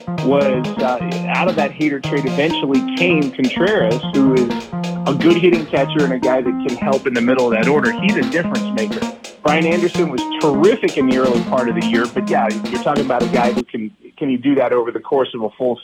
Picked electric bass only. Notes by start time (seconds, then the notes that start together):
0.07 F3
0.18 D#3
0.31 F3
0.41 G#3
0.54 D#3
0.64 G#3
0.77 A#3
1.00 F3
1.57 G#3
2.04 D#3
2.27 F3
2.51 D#4
2.74 C4
3.10 F3
3.56 A#3
3.80 F3
3.90 D#3
4.03 F3
4.13 G#3
4.26 D#3
4.37 G#3
4.50 A#3
4.72 F3
5.30 G#3
5.76 D#3
5.99 F3
6.22 D#4
6.46 C4
6.82 G#3
7.28 C4
7.51 G#3
7.62 F3
7.75 G#3
7.86 A#3
7.98 F3
8.09 A#3
8.21 C4
8.44 G#3
9.02 A#3
9.48 F3
9.71 G#3
9.94 F3
10.18 D#4
10.54 G#3
11.01 C4
11.24 G#3
11.34 F3
11.46 G#3
11.57 A#3
11.70 F3
11.80 A#3
11.93 C4
12.17 G#3
12.73 A#3
13.20 F3
13.43 G#3